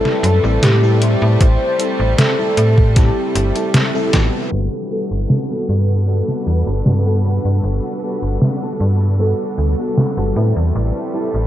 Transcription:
Already playing: C3 G3 A3 C4 E4 A4
0.05 snare
0.23 F#2, closed hi-hat
0.43 A1 G3 C4 E4 A4
0.63 A2 G4, snare, closed hi-hat
0.82 G3 C4 E4 A4
1.01 G3 C4 E4 C5, closed hi-hat
1.22 A2
1.41 A1 C5, kick, closed hi-hat
1.78 G3 C4 E4 A4, closed hi-hat
2.00 A1
2.18 A4, snare, closed hi-hat
2.38 G3 C4 E4 A4
2.57 A2, closed hi-hat
2.78 kick
2.96 G3 C4 E4 G4 A4, kick, snare, closed hi-hat
3.35 G1, closed hi-hat
3.55 G3 C4 E4 A4, closed hi-hat
3.74 snare, closed hi-hat
3.93 G3 C4 E4 A4
4.12 A1 G3 B3 F#4 B4, kick, snare, closed hi-hat
4.52 G1 G3 D4 F#4 A4 B4
4.91 G3 B3 F#4 A4
5.11 G1
5.30 snare
5.49 G3 B3 F#4 A4
5.69 G2
6.07 G3 B3 F#4 A4
6.28 snare
6.47 E2
6.66 G1 G3 B3 F#4 A4
6.86 G2, snare
7.05 G3 B3 F#4 A4
7.24 G3 B3 F#4 B4
7.45 G2
7.63 G1
8.02 G3 B3 F#4 A4
8.22 G1
8.42 snare
8.61 G3 B3 F#4 A4
8.80 G2
9.19 G3 B3 F#4 A4
9.58 D2
9.78 G3 B3 F#4 A4
9.97 snare
10.17 G1 G3 B3 F#4 A4
10.35 A2 C3 G3 A3 C4 E4 B4
10.56 E2
10.75 A1
11.13 G3 C4 E4 A4
11.34 A1

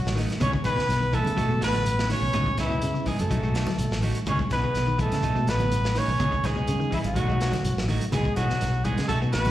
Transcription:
Already playing: F#3 F#4
0.05 A1, snare, shekere
0.16 D#3 F#3 A3 D#4, snare, open hi-hat, shekere
0.29 snare, closed hi-hat, high conga, shekere
0.40 C#2 B2 E3 B3 C#4 D#4 G#4 C#5, kick, closed hi-hat, low conga, shekere
0.52 C#3, kick, shekere
0.64 B1 E3 B3 D#4 G#4 B4, kick, closed hi-hat, high conga, shekere
0.76 B2 B3 D#4 G#4, snare, shekere
0.88 B1, snare, closed hi-hat, high conga, shekere
1.00 D#3, shekere
1.12 E3 A3 B3 D#4 G#4 A4, kick, closed hi-hat, high conga, shekere
1.25 C#3, closed hi-hat, high conga, low conga, shekere
1.36 B1 F#3 A3 D#4 F#4, kick, closed hi-hat, shekere
1.49 B2 G#3, shekere
1.60 A1 F#3 A3 D#4 F#4 B4, snare, closed hi-hat, shekere
1.65 B3
1.73 F#3, snare, closed hi-hat, high conga, low conga, shekere
1.86 closed hi-hat, high conga, shekere
1.99 snare, shekere
2.09 D#3 F#3 A3 F#4 C#5, muted clean electric guitar stroke, snare, open hi-hat, shekere
2.13 C#4
2.22 B1, shekere
2.33 C#2 B2 E3 B3 D#4 G#4, kick, closed hi-hat, low conga, shekere
2.46 kick, high conga, shekere
2.57 C#2 E3 B3 D#4 E4 G#4, kick, snare, closed hi-hat, high conga, shekere
2.62 E3
2.70 B2 B3 D#4 G#4, shekere
2.82 C#3, closed hi-hat, high conga, shekere
2.94 C#3, shekere
3.06 E3 G#3 B3 D#4 G#4, kick, open hi-hat, high conga, shekere
3.19 F#2 A3 A4, closed hi-hat, shekere
3.30 B1 F#3 A3 D#4, muted clean electric guitar stroke, kick, closed hi-hat, shekere
3.42 B1 G#3 A3 D#4 F#4, shekere
3.54 F#3 A3 D#4 F#4, snare, closed hi-hat, shekere
3.67 F#3, snare, closed hi-hat, high conga, low conga, shekere
3.78 B1, closed hi-hat, high conga, shekere
3.91 A1, snare, shekere
4.02 D#3 F#3 A3 D#4 F#4, open hi-hat, shekere
4.15 closed hi-hat, high conga, shekere
4.26 C#2 B2 E3 B3 C#4 D#4 G#4 C#5, kick, closed hi-hat, low conga, shekere
4.39 C#3, kick, high conga, shekere
4.50 B1 E3 B3 D#4 G#4 B4, kick, snare, closed hi-hat, high conga, shekere
4.63 B2 B3 D#4 G#4, shekere
4.75 B1, snare, closed hi-hat, shekere
4.87 D#3, shekere
4.98 E3 B3 D#4 G#4 A4, kick, closed hi-hat, high conga, shekere
5.03 A3
5.12 C#3, snare, closed hi-hat, low conga, shekere
5.23 B1 F#3 A3 D#4, muted clean electric guitar stroke, kick, closed hi-hat, shekere
5.35 B2 G#3, shekere
5.47 A1 F#3 A3 D#4 B4, snare, closed hi-hat, shekere
5.51 B3
5.60 F#3, closed hi-hat, high conga, low conga, shekere
5.72 closed hi-hat, high conga, shekere
5.84 snare, shekere
5.95 D#3 F#3 A3 D#4 C#5, snare, open hi-hat, shekere
6.00 C#4
6.08 B1, shekere
6.20 C#2 B2 E3 B3 D#4 G#4, kick, closed hi-hat, low conga, shekere
6.31 C#3, kick, shekere
6.44 C#2 E3 G#3 B3 D#4 G#4, kick, snare, closed hi-hat, high conga, shekere
6.56 B2 B3 D#4 G#4, shekere
6.67 C#3, closed hi-hat, high conga, shekere
6.80 D#3, shekere
6.91 E3 B3 D#4 E4 G#4, kick, open hi-hat, high conga, shekere
6.97 E3
7.04 G#1 F#4, closed hi-hat, high conga, shekere
7.09 F#3
7.16 B1 F#3 A3 D#4 F#4, kick, closed hi-hat, shekere
7.28 B1 G#3 A3 D#4 F#4, shekere
7.41 F#3 A3 D#4 F#4, snare, closed hi-hat, shekere
7.52 F#3, snare, closed hi-hat, high conga, low conga, shekere
7.65 B1, closed hi-hat, high conga, shekere
7.77 A1, snare, shekere
7.88 D#3 F#3 A3 D#4 F#4, open hi-hat, shekere
8.01 closed hi-hat, high conga, shekere
8.12 C#2 B2 E3 G#3 B3 D#4 G#4, kick, snare, closed hi-hat, low conga, shekere
8.25 kick, high conga, shekere
8.36 B1 E3 F#3 B3 D#4 F#4 G#4, kick, closed hi-hat, high conga, shekere
8.49 B2 B3 D#4 G#4, snare, shekere
8.61 B1, snare, closed hi-hat, high conga, shekere
8.73 shekere
8.84 E3 G#3 B3 D#4 G#4, kick, closed hi-hat, high conga, shekere
8.97 C#3, snare, closed hi-hat, shekere
9.08 B1 F#3 A3 D#4 F#4 A4, kick, closed hi-hat, shekere
9.21 B2 A3 B3 D#4 F#4, shekere
9.32 A1 F#3 B3 D#4 F#4 B4, snare, closed hi-hat, shekere
9.45 F#3, snare, closed hi-hat, high conga, low conga, shekere

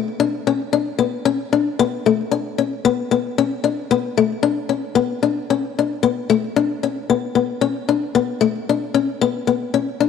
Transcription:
0.20 D4
0.47 C#4
0.73 D4
0.99 B3
1.25 C#4
1.53 D4
1.79 B3
2.06 A3
2.31 D4
2.58 C#4
2.85 B3
3.11 B3
3.38 C#4
3.64 D4
3.91 B3
4.17 A3
4.43 D4
4.69 C#4
4.95 B3
5.23 D4
5.50 C#4
5.79 D4
6.03 B3
6.30 A3
6.56 D4
6.83 C#4
7.10 B3
7.35 B3
7.61 C#4
7.89 D4
8.15 B3
8.41 A3
8.69 D4
8.94 C#4
9.21 B3
9.47 B3
9.74 C#4
10.00 D4

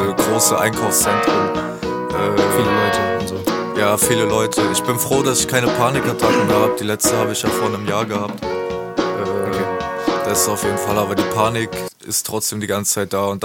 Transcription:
Already playing: B1
0.05 F#3 D#4 F#4
0.17 D#3 G#3 B3 D#4 G#4 B4 C#5 D#5, snare, closed hi-hat, tambourine
0.45 B1, closed hi-hat
0.72 A#1 D#3 F#3 A#3 D#4 F#4 A#4, kick, closed hi-hat, tambourine
1.01 C#2 A#2 D#3 F#3 D#4, kick, closed hi-hat
1.15 snare
1.26 A1 A#3 D#4 F#4 A#4 D#5, snare, closed hi-hat, tambourine
1.55 A#1 D#4 F#4 A#4 D#5, kick, closed hi-hat
1.82 B1 B3 D#4 F#4 B4, kick, closed hi-hat, tambourine
2.10 D#2 B2 D#3 F#3 D#4, kick, closed hi-hat
2.37 D#2 D#3 F#3 B3 D#4 F#4 B4 D#5, snare, closed hi-hat, tambourine
2.64 C#3 F#3 A#3 F#4, kick, closed hi-hat
2.79 B1
2.92 F#1 A#3 C#4 F#4 A4, kick, closed hi-hat, tambourine
3.00 A#4
3.20 F#1, kick, closed hi-hat
3.34 snare
3.46 A#1 A#3 C#4 F#4 A#4 C#5, snare, closed hi-hat, tambourine
3.75 C#2 C#4 F#4 A#4 C#5, closed hi-hat
4.02 G#1 B3 D#4 G#4 B4, kick, closed hi-hat, tambourine
4.29 B1, kick, closed hi-hat
4.56 B1 B3 D#4 G#4 B4 D#5, snare, closed hi-hat, tambourine
4.84 closed hi-hat
4.99 G#1
5.12 A#1 A#3 D#4 F#4 A#4, kick, closed hi-hat, tambourine
5.40 A#1, kick, closed hi-hat
5.54 snare
5.66 A1 D#4 F#4 A#4 D#5, snare, closed hi-hat, tambourine
5.80 F4 C#5
5.94 A#1 C#4 D#4 F#4 A#4 D#5, kick, open hi-hat
6.07 A#3 F#4
6.20 B1 B3 D#4 F#4 B4 D#5, kick, snare, crash
6.48 B1 B3 D#4 F#4 B4 D#5, kick, snare
7.04 B1 D#4 F#4 B4 D#5, kick, snare
7.45 F#1 A#3 C#4 F#4 A#4 C#5, kick, snare, crash
7.53 A#4
7.87 mid tom
8.01 floor tom
8.14 floor tom
8.29 floor tom
8.42 F#1 C#3 F#3 A#3 C#4 F#4 A4, kick, closed hi-hat, tambourine
8.50 A#4
8.70 A#1, kick, closed hi-hat
8.96 A#1 C#4 F#4 G#4 A#4 C#5, snare, closed hi-hat, tambourine
9.04 A#4
9.25 closed hi-hat
9.38 F#1
9.51 F#2 C#4 F#4 A#4, kick, closed hi-hat, tambourine
9.80 C#2, kick, closed hi-hat
10.07 E1 C#4 F#4 A#4 C#5, snare, closed hi-hat, tambourine
10.35 F1 C#4 F#4 A#4 C#5, kick, closed hi-hat
10.62 F#1 C#4 F#4 G#4, kick, closed hi-hat, tambourine
10.90 A#1, kick, closed hi-hat
11.17 A#1 C#4 F#4 A#4 C#5, snare, closed hi-hat, tambourine
11.44 kick, closed hi-hat
11.58 F#1
11.71 A#1 C#4 F#4 A#4, kick, closed hi-hat, tambourine

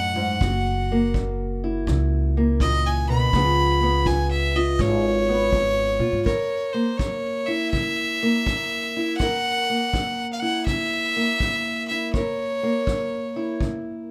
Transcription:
Already playing: F#2 A2 D#4 A4 F#5
0.16 G#2
0.41 F#1 F#2 F#4, kick
0.92 A#3
1.14 F#3, kick
1.64 E4
1.87 C#2 C#3, kick
2.37 A#3
2.60 A#2 D#5, kick
2.86 G#5
3.09 B2 B5
3.33 C#2 C#3 F3 B3 F4 G#4, kick
3.83 B3
4.06 F3 G#5, kick
4.31 E5
4.56 F4 D#5
4.79 G#1 G#2 C#5, kick
5.29 B3
5.53 F3, kick
5.99 A#2 F4
6.12 G#2
6.25 F#2 A#4 C#5, kick
6.73 A#3 C5
6.97 F#3 C#5, kick
7.46 E4 E5
7.71 C#3 E5, kick
8.23 A#3
8.46 F#3, kick
8.97 E4
9.18 F#2 F#5, kick
9.22 A#4
9.70 A#3
9.93 F#3, kick
10.33 F5
10.40 E4 F#5
10.66 C#3 E5, kick
11.16 A#3
11.40 F#3, kick
11.88 E4 E5
12.13 F#2 A#4 C#5, kick
12.63 A#3
12.87 F#3, kick
13.36 E4
13.60 C#3, kick

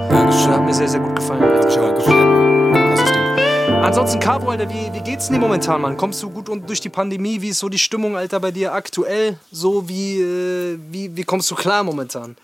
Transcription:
Already playing: G2 A#3 D4 F4 D5 A5
0.10 D3 C4 E4 F4
0.14 A4
1.40 D4 E4 G4 A#4
2.06 D3 C4 E4 F4 A4
2.11 G4
2.70 D3 C4 E4 F4 A4
2.75 A4
2.98 B4
3.07 C5
3.38 D5
3.67 G2 A#3 D4 F4
3.72 A4
5.31 D3 C4 E4 F4
5.35 A4
6.62 C3 D4 E4 G4 A#4
7.28 C#3 D#4 E4 G4 A#4

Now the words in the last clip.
Dankeschön. Äh, hat mir sehr, sehr gut gefallen, Alter. Hab ich auch Dankeschön. gefeiert, Mann. Ja. Krasses Ding. Ansonsten, Caro, Alter, wie, wie geht's denn dir momentan, Mann? Kommst du gut und durch die Pandemie? Wie ist so die Stimmung, Alter, bei dir aktuell? So, wie, äh, wie, wie kommst du klar momentan?